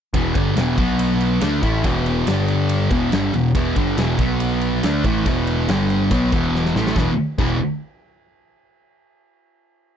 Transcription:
0.14 E1 E2 B2 E3, kick, ride
0.35 G1 G2 D3 G3, kick, ride
0.57 E1 E2 B2 E3, snare, ride
0.78 B1 B2 F#3 B3, kick, ride
0.99 ride
1.21 ride
1.41 D2 D3 A3 D4, snare, ride
1.63 A1 A2 E3 A3, kick, ride
1.83 E1 E2 B2 E3, kick, ride
2.06 ride
2.27 G1 G2 D3 G3, snare, ride
2.48 ride
2.69 ride
2.91 E1 E2 B2 E3, kick, ride
3.12 G1 G2 D3 G3, snare, ride
3.34 E1 E2 B2, ride
3.55 E1 E2 B2 E3, kick, ride
3.76 G1 G2 D3 G3, kick, ride
3.98 E1 E2 B2 E3, snare, ride
4.19 B1 B2 F#3 B3, kick, ride
4.40 ride
4.61 ride
4.83 D2 D3 A3 D4, snare, ride
5.04 A1 A2 E3 A3, kick, ride
5.26 E1 E2 B2 E3, kick, ride
5.47 ride
5.68 G1 G2 D3 G3, snare, ride
5.90 ride
6.11 B1 B2 F#3 B3, kick, ride
6.32 E1 E2 B2 E3, kick, ride
6.55 snare
6.66 snare
6.75 A1 A2 E3 A3, snare
6.87 snare
6.96 E1 E2 B2 E3, kick, snare
7.38 E1 E2 B2 E3, kick, crash

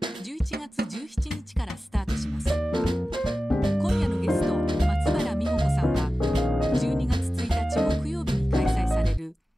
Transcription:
0.02 snare
0.14 snare, hi-hat pedal
0.40 kick
0.53 high tom
0.79 high tom
0.92 snare
1.18 kick
1.30 floor tom, hi-hat pedal
1.56 kick
1.69 floor tom
1.94 muted upright bass stroke, kick
2.08 D2, brush sweep, kick, snare, crash
2.45 D#2 C#5, snare, hi-hat pedal
2.50 D5
2.72 F3 A#3 C4 A4 A#4, snare
2.84 F2, snare, hi-hat pedal
3.10 muted upright bass stroke, snare
3.14 C5
3.24 A#2 D5, brush sweep, snare
3.50 D3 G#3 C4 G4, kick
3.62 G2 D5, snare, hi-hat pedal
3.89 A#4, kick, crash
4.02 F2
4.27 D#3 G3 D4 F4 C5
4.40 D#2 D5, brush sweep, snare
4.67 snare
4.79 D2 F5, snare, hi-hat pedal
5.05 D#3 G3 D4 F4 D5, snare
5.18 D#2, snare, hi-hat pedal
5.44 D#5, snare
5.56 C#2, brush sweep, snare
5.61 F5
5.82 D#3 B3 C#4 F4
5.94 B1, snare, hi-hat pedal
6.20 D#3 B3 C#4 G#4, snare
6.33 A#1, snare, hi-hat pedal
6.37 F5
6.60 D#5, snare
6.71 C2 D3 A#3 C4 D#4, brush sweep, snare
7.10 F2, snare, hi-hat pedal
7.37 snare
7.49 D#2 F5, snare, hi-hat pedal
7.72 D#3 C4 D5, snare
7.76 D4 A4 D#5
7.88 D2, brush sweep, snare
8.27 C2, snare, hi-hat pedal
8.53 D#3 C4 D4 F#4, snare
8.65 A1 F#5, snare
8.91 D#5
9.04 G1, brush sweep, snare

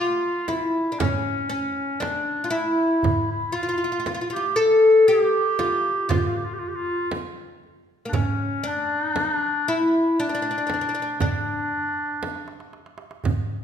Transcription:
Already playing: F4
0.48 E4, darbuka tek, frame drum
0.92 D4
0.99 C#4, frame drum, darbuka dum
1.49 C#4, darbuka ka
2.00 D4, darbuka tek, frame drum
2.44 F4
2.50 E4
3.03 darbuka dum, frame drum
3.31 E4
3.52 F4
3.63 F4
3.69 F4
3.78 F4
3.84 F4
3.92 F4
4.00 F4
4.06 F4, darbuka tek, frame drum
4.15 F4
4.21 F4
4.30 F4 G4
4.36 F4
4.56 A4
5.07 G4
5.59 F4, darbuka tek, frame drum
6.09 F4, darbuka dum, frame drum
6.17 G4
6.26 F4
6.36 G4
6.44 F4
6.54 G4
6.58 F4, darbuka ka
6.68 G4
6.75 F4
7.11 darbuka tek, frame drum
7.63 darbuka ka
8.05 A#3 D4
8.13 C#4, darbuka dum, frame drum
8.64 D4, darbuka ka
9.16 darbuka tek, frame drum
9.41 darbuka ka
9.67 E4, darbuka ka
10.18 D4, darbuka ka
10.29 D4
10.35 D4
10.42 D4
10.51 D4
10.58 D4
10.67 D4, darbuka tek, frame drum
10.74 D4
10.81 D4
10.89 D4
10.95 D4
11.02 D4
11.20 D4, darbuka dum, frame drum
11.72 darbuka ka
12.23 darbuka tek, frame drum
12.35 darbuka ka
12.48 darbuka tek
12.60 darbuka ka
12.73 darbuka tek
12.86 darbuka ka
12.98 darbuka tek
13.11 darbuka ka
13.24 darbuka dum, frame drum

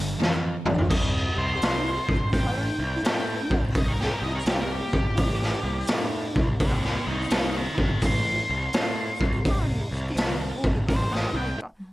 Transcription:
Already playing: G1 G2 D3
0.18 F2 G2 E3, snare
0.65 G1 G2 E3, mid tom
0.78 floor tom
0.90 C2 D#5, kick, crash
1.37 C2 C5
1.62 C2, snare, open hi-hat
2.08 G1, kick
2.33 A1 G5, kick, open hi-hat
2.78 C2
3.03 A2 G5, snare, open hi-hat
3.50 C2, kick
3.75 C2 D#5, kick, open hi-hat
3.88 A#4
4.00 G4, snare
4.13 A#4
4.22 C2 D#5
4.35 A#4
4.45 C2 G4, snare, open hi-hat
4.61 A#4
4.72 G4
4.93 G1, kick
5.17 A1, kick, open hi-hat
5.42 snare
5.63 C2
5.87 A2, snare, open hi-hat
6.36 C2, kick
6.60 C2 G4 D#5, kick, open hi-hat
6.84 G4 D#5, snare
7.07 C2 A#4 G5
7.30 C2 A#4, snare, open hi-hat
7.34 G5
7.57 G5 A#5
7.78 G1 G5 A#5, kick
8.02 A1, kick, open hi-hat
8.06 C6
8.49 C2
8.73 A2, snare, open hi-hat
9.20 C2, kick
9.45 C2, kick, open hi-hat
9.91 C2
10.15 C2, snare, open hi-hat
10.64 G1, kick
10.88 A1 C5, kick, open hi-hat
11.14 D#5, snare
11.34 C2 G5
11.58 A2

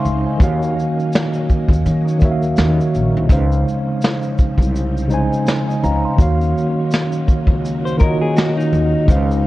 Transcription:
Already playing: C#3 F3 G#3 C4 C#4 D#4 C5 E5 F5 G#5 C6 C#6
0.05 C#2, shaker
0.26 D#5 G#5
0.37 D#2 D#3 A#3 C#4 F#4, kick
0.41 F#3 A#3 C#5 F5, closed hi-hat, shaker
0.63 shaker
0.79 shaker
1.00 shaker
1.13 snare, closed hi-hat, shaker
1.33 shaker
1.49 kick, shaker
1.68 D#2, kick
1.73 shaker
1.86 D#3, closed hi-hat, shaker
2.08 shaker
2.19 D#2 D#3 A#3 F#4, kick, shaker
2.24 C#5 E5
2.32 F5
2.43 shaker
2.57 D#2, snare, closed hi-hat, shaker
2.81 shaker
2.95 A#1, shaker
3.17 C2
3.26 C#2 C#3 F3 G#3 C4 D#4, kick
3.31 C5 F5, closed hi-hat, shaker
3.52 shaker
3.68 shaker
4.02 snare, closed hi-hat, shaker
4.22 shaker
4.38 kick, shaker
4.58 C2, kick
4.62 shaker
4.76 closed hi-hat, shaker
4.97 shaker
5.08 C#3 G#3 D#4, shaker
5.12 C5 G#5
5.33 shaker
5.47 snare, closed hi-hat, shaker
5.68 D#5 G#5, shaker
5.84 C#2 F5 A#5, shaker
6.05 F5 C6
6.16 D#2 D#3 F#3 A#3 D#4 F#4, kick, closed hi-hat, shaker
6.21 C#5 F5
6.41 shaker
6.58 shaker
6.91 snare, closed hi-hat, shaker
7.12 shaker
7.28 kick, shaker
7.47 C#2, kick
7.65 closed hi-hat, shaker
7.85 C5, shaker
7.97 D#3 A#3 F4 A#4, kick, shaker
8.02 C#5 D#5
8.07 F#4
8.22 G#4
8.37 F#4, snare, closed hi-hat, shaker
8.58 D#4, shaker
8.73 D#2, shaker
9.05 C#2 C#3 F3 G#3 C4 D#4, kick
9.10 C5 F5, closed hi-hat, shaker
9.31 shaker

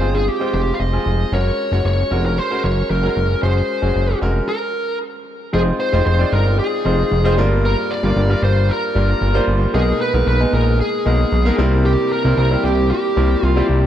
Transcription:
Already playing: A#4 C5
0.00 G1 G#3 C4 F4 G#4
0.15 G#4
0.28 G4
0.40 G#3 C4 F4 C5
0.53 F1 G4
0.74 F5
0.80 F1 D#5
0.92 G#3 C4 F4 G#4
1.06 F1
1.32 F#1 G#3 C#4 F#4 A#4 C#5
1.72 F#1 G#3 C#4 F#4 C#5
1.85 F#1 C#5
2.11 F1 G#3 C#4 F#4 A#4
2.26 A#4
2.38 C5
2.50 G#3 C#4 F#4 A#4
2.64 F#1 C#5
2.90 F#1 A#4
3.03 G#3 C#4 F#4 A#4
3.17 F#1
3.42 F#1 G#3 C#4 F#4 G#4 C5
3.82 F#1 G#3 C#4 F#4 G#4
3.96 F#1
4.21 F1 G#3 C#4 F#4 A#4
4.48 A#4
5.53 F1 G#3 C4 D#4 F4 G#4 C5
5.80 C5
5.92 F1 G#3 C4 D#4 F4 C5
6.06 F1 C5
6.19 G#3 C4 D#4 F4 D5
6.32 G1 A#4
6.59 G#4
6.85 F1 G#3 C4 D#4 F4 C5
7.12 F1
7.24 G#3 C4 D#4 F4 C5
7.37 G1 G2 G3 A#3 D4 F4 A#4
7.65 A#4
7.91 D5
8.03 G1 G3 A#3 D4 F4 A#4
8.16 G1
8.29 G3 A#3 D4 F4 A#4
8.43 G1 C5
8.70 A#4
8.95 G1 G3 A#3 D4 F4 A#4
9.22 G1
9.34 G3 A#3 D4 F4 C5
9.48 G1
9.74 B1 B2 G#3 A#3 B3 D#4 G#4 A#4
10.01 B4
10.13 B1 G#3 A#3 B3 D#4 A#4
10.27 B1 B4
10.40 G#3 A#3 B3 D#4 G#4
10.53 A#1 A#4
10.80 G#4
11.05 B1 G#3 A#3 B3 D#4 A#4
11.32 B1
11.45 G#3 A#3 B3 D#4 A#4
11.58 C2 C3 G3 A#3 C4 E4 A#4
11.86 G4
12.12 A#4
12.24 C2 G3 A#3 C4 E4 A#4
12.38 C2 A#4
12.50 G3 A#3 C4 E4 G4
12.64 C2 G4
12.91 G4
13.16 C2 G3 A#3 C4 E4 A#4
13.43 C2 F4
13.56 G3 A#3 C4 E4 G4
13.70 C2

